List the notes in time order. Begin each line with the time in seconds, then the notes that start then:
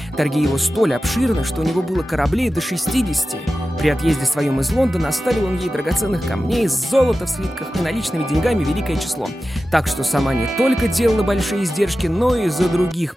Already playing: A1 E5
0.00 muted clean electric guitar stroke
0.12 B3 C4 E4 G4, muted clean electric guitar stroke
0.43 E2 E3 A3 C4 G4, snare, closed hi-hat
0.60 E3 A3 C4 G4
0.73 B3 C4 E4 G4, muted clean electric guitar stroke, snare
0.90 A3 C4 G4
1.04 E1 E3 B3 D4 F#4 G4, kick, closed hi-hat
1.21 muted clean electric guitar stroke
1.34 B1 E3 B3 D4 G4, kick
1.51 muted clean electric guitar stroke
1.65 snare, closed hi-hat
1.81 muted clean electric guitar stroke
1.95 E3 B3 D4 G4, kick
2.13 B1, muted clean electric guitar stroke
2.25 E1, muted clean electric guitar stroke, kick, closed hi-hat
2.43 muted clean electric guitar stroke
2.56 B3 D4 F#4 G4 D5, muted clean electric guitar stroke
2.74 E5
2.86 B1 E3 B3 D4 G4 F#5, snare, closed hi-hat
3.03 E3 B3 D4 G4 G5, snare
3.17 B3 D4 F#4 G4 A5, muted clean electric guitar stroke
3.33 B3 D4 G4
3.47 E2 E3 B3 D4 F#4 G4, kick, closed hi-hat
3.64 muted clean electric guitar stroke
3.77 B1 E3 G3 B3 D4 G4, closed hi-hat
3.94 B3, muted clean electric guitar stroke
4.08 kick, snare, closed hi-hat
4.25 A3, muted clean electric guitar stroke
4.38 E3 B3 D4 G4, closed hi-hat
4.56 B1
4.69 E2 B3, muted clean electric guitar stroke, kick, closed hi-hat
4.86 muted clean electric guitar stroke
5.00 B3 D4 F#4 G4, muted clean electric guitar stroke, kick, closed hi-hat
5.18 snare
5.30 B1 E3 B3 D4 G4, snare, closed hi-hat
5.47 E3 B3 D4 G4
5.60 B3 D4 F#4 G4, muted clean electric guitar stroke, closed hi-hat
5.77 B3 D4 G4
5.90 A1 C3 E3 A3 B3 C4 E4 G4, kick, closed hi-hat
6.09 muted clean electric guitar stroke
6.22 E2 E3 A3 C4 G4, snare, closed hi-hat
6.38 muted clean electric guitar stroke
6.52 kick, snare, closed hi-hat
6.69 muted clean electric guitar stroke
6.82 E3 A3 C4 G4, closed hi-hat
6.94 D4
6.99 E2, muted clean electric guitar stroke
7.13 A1 E4, muted clean electric guitar stroke, kick, closed hi-hat
7.29 muted clean electric guitar stroke
7.34 D4
7.43 B3 C4 E4 G4, muted clean electric guitar stroke, kick, closed hi-hat
7.55 D4
7.62 snare
7.73 F#1 E3 A3 C4 E4 G4, snare, closed hi-hat
7.90 E3 A3 C4 G4
7.96 D4
8.04 B3 C4 E4 G4, muted clean electric guitar stroke, closed hi-hat
8.16 D4 G4
8.22 A3 C4
8.34 E1 E3 G3 B3 D4 E4 F#4 G4, kick, closed hi-hat
8.51 muted clean electric guitar stroke
8.57 D4
8.64 B1 E3 B3 D4 G4, snare, closed hi-hat
8.78 E4, muted clean electric guitar stroke
8.95 kick, snare, closed hi-hat
9.12 muted clean electric guitar stroke
9.24 E3 B3 D4 G4, closed hi-hat
9.42 B1, muted clean electric guitar stroke
9.56 E1, muted clean electric guitar stroke, kick, closed hi-hat
9.73 muted clean electric guitar stroke
9.86 G3 B3 D4 E4 F#4, muted clean electric guitar stroke, kick, closed hi-hat
10.05 snare
10.16 B1 E3 B3 D4 G4, snare, closed hi-hat
10.33 E3 B3 D4 G4
10.47 G3 B3 D4 F#4, muted clean electric guitar stroke, closed hi-hat
10.63 B3 D4 G4
10.77 E1 G3 B3 D4 F#4, kick, closed hi-hat
10.95 muted clean electric guitar stroke
11.07 B1 E3 B3 D4 G4, snare, closed hi-hat
11.24 muted clean electric guitar stroke
11.38 B3, kick, snare, closed hi-hat
11.55 muted clean electric guitar stroke
11.67 E3 B3 D4 G4, closed hi-hat
11.71 A3
11.85 B1, muted clean electric guitar stroke
11.98 E1, muted clean electric guitar stroke, kick, closed hi-hat
12.02 E3
12.16 muted clean electric guitar stroke
12.29 G3 B3 D4 F#4, muted clean electric guitar stroke, kick, closed hi-hat
12.59 G1 E3 B3 D4 G4, snare, closed hi-hat
12.76 E3 B3 D4 G4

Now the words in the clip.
Торги его столь обширны, что у него было кораблей до 60. При отъезде своем из Лондона оставил он ей драгоценных камней, золота в слитках и наличными деньгами великое число. Так что сама не только делала большие издержки, но и за других